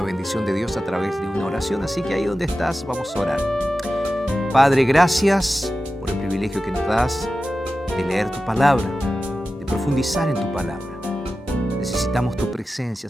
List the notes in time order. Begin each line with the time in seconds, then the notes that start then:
Already playing: F3 C#4 G#4 C5
0.00 F2
0.04 A#4
0.23 C#4 G#4 C5
0.67 E2 E3 A#3 D4 G4
0.71 A4
0.94 G4
1.34 A#2 A3 C#4 F4 G4 A4
1.57 D#2 D#3 A4
1.80 A#1 C#5
2.03 A3 C#4 G4
2.48 D2 D3 A3 C4 F4, kick, cross-stick, closed hi-hat, shaker
2.71 closed hi-hat, shaker
2.93 C5, closed hi-hat, shaker
3.09 E5
3.15 A1 A3 C4 F4 D5, kick, cross-stick, closed hi-hat, shaker
3.37 A1 A2 C5, kick, closed hi-hat, shaker
3.60 A1, closed hi-hat, shaker
3.82 A3 C4 F4 D5, closed hi-hat, shaker
4.05 kick, cross-stick, closed hi-hat, shaker
4.27 A1 A2 G3 C4 D#4 C5, kick, closed hi-hat, shaker
4.50 A4, closed hi-hat, shaker
4.72 cross-stick, closed hi-hat, shaker
4.95 D#2 C4 F#4 A4, kick, closed hi-hat, shaker
5.17 D2 D3, kick, cross-stick, closed hi-hat, shaker
5.40 A1, closed hi-hat, shaker
5.62 C4 F#4 A4 D5, closed hi-hat, shaker
5.85 kick, closed hi-hat, shaker
6.07 G1 G3 A#3 F4 A4, kick, cross-stick, closed hi-hat, shaker
6.30 closed hi-hat, shaker
6.53 A4, closed hi-hat, shaker
6.74 D2 A#3 F4 G4 A4 F5, kick, cross-stick, closed hi-hat, shaker
6.97 D2 D3 A4, kick, closed hi-hat, shaker
7.20 D2 A#3 F4 A4 A#4, closed hi-hat, shaker
7.42 C5, closed hi-hat, shaker
7.65 kick, cross-stick, closed hi-hat, shaker
7.88 F#1 F#3 A#3 E4 G#4 A#4, kick, closed hi-hat, shaker
8.10 F#4, closed hi-hat, shaker
8.33 cross-stick, closed hi-hat, shaker
8.55 C#2 G3 A#3 C#4 G#4, kick, closed hi-hat, shaker
8.78 A1 A2 A4, kick, cross-stick, closed hi-hat, shaker
9.00 E2 G3 A#3 C#4 G4, closed hi-hat, shaker
9.23 A#1, closed hi-hat, shaker
9.45 C#2, kick, closed hi-hat, shaker
9.68 D2 D3 G3 C4 F4 A4, kick, cross-stick, closed hi-hat, shaker
9.90 F3 G3 C4 C5, closed hi-hat, shaker
10.13 D2 D5, closed hi-hat, shaker
10.35 G3 C4 F4, kick, cross-stick, closed hi-hat, shaker
10.57 A1 A2, kick, closed hi-hat, shaker
10.80 closed hi-hat, shaker
11.03 G3 C4 F4, closed hi-hat, shaker
11.25 D2, kick, cross-stick, closed hi-hat, shaker
11.47 B1 D3 A3 B3 C#4 D4 A4 C#5, kick, closed hi-hat, shaker
11.70 C#5, closed hi-hat, shaker
11.93 B1 D4 A4 C#5 D5, cross-stick, closed hi-hat, shaker
12.16 kick, closed hi-hat, shaker
12.38 E2 D3 E3 G#3 C4 D4 G#4 C5, kick, cross-stick, closed hi-hat, shaker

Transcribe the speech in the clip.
bendición de Dios a través de una oración. Así que ahí donde estás, vamos a orar. Padre, gracias por el privilegio que nos das de leer tu palabra, de profundizar en tu palabra. Necesitamos tu presencia,